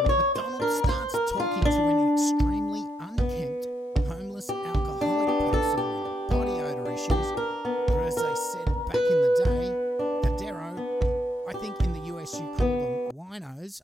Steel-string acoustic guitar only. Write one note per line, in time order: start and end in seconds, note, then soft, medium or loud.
0.05 0.78 D3 medium
0.09 0.33 C#5 loud
0.36 0.60 C5 loud
0.60 0.82 D4 medium
0.60 0.86 A#4 medium
0.84 1.36 D4 medium
0.89 1.12 C5 medium
1.14 1.38 A#4 medium
1.37 1.62 D4 medium
1.37 1.64 F4 medium
1.61 2.34 A2 medium
1.65 3.18 D4 loud
3.18 3.91 G2 medium
3.18 5.27 B3 soft
3.96 4.69 D3 medium
4.49 5.27 G4 medium
4.75 5.47 D3 medium
5.01 6.04 D4 medium
5.27 6.31 B3 soft
5.27 5.53 G4 medium
5.51 6.25 D3 medium
5.51 5.77 A4 medium
5.78 7.09 G4 medium
6.05 6.85 D4 soft
6.30 7.04 G2 medium
6.30 7.64 B3 medium
6.85 9.99 D4 soft
7.10 7.83 D3 medium
7.10 7.36 G4 loud
7.37 8.15 A#4 medium
7.65 9.47 B3 soft
7.90 8.62 D3 medium
8.17 8.94 A#4 medium
8.67 9.40 D3 medium
8.94 11.54 B4 loud
9.46 10.19 G2 medium
9.46 10.77 B3 soft
9.99 12.32 D4 soft
10.23 10.97 D3 medium
10.77 12.56 B3 soft
11.01 11.75 D3 medium
11.54 13.11 G4 medium
11.80 12.53 D3 medium
12.33 12.56 D4 soft
12.60 13.11 G2 medium
12.60 13.11 B3 medium